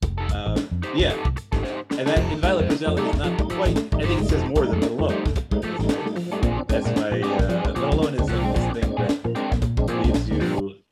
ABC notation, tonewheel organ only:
X:1
M:4/4
L:1/16
Q:"Swing 16ths" 1/4=113
K:Fmix
V:1 name="Tonewheel organ"
z16 | F, [A,E] [G,A,E] z [A,E] F, [G,A,E] z2 [G,A,E] F, [G,A,E] z [G,A,E] F, [G,A,E] | F, [A,E] [G,A,E] z [A,E] F, [G,A,E] z2 [G,A,E] F, [G,A,E] z [G,A,E] F, [G,A,E] | [B,,F,] [CD] [_A,CD] z [CD] [B,,F,] [A,CD] z2 [A,CD] [B,,F,] [A,CD] z [A,CD] [B,,F,] [A,CD] |
[B,,F,] [CD] [_A,CD] z [CD] [B,,F,] [A,CD] z2 [A,CD] [B,,F,] [A,CD] z [A,CD] [B,,F,] [A,CD] |]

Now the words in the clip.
Uh, yeah, and that inviolate personality is not quite. I think it says more than let alone. Right. That's my. Mhm. That's my. Uh, let alone is like this thing that leaves you.